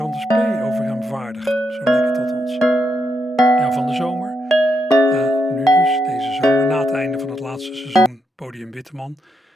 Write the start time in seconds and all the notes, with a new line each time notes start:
Already playing: A3 C#5 F#5
0.30 A3 C#5 E5
1.47 C#5
1.86 B3 B4 D#5
2.61 B3 B4 D#5
3.39 B3 B4 D#5 F#5
4.51 D#5
4.91 C#4 G#4 C#5 E5
5.67 F#5
6.43 C#4 G#4 C#5 E5
7.95 A3 F#4 C#5 F#5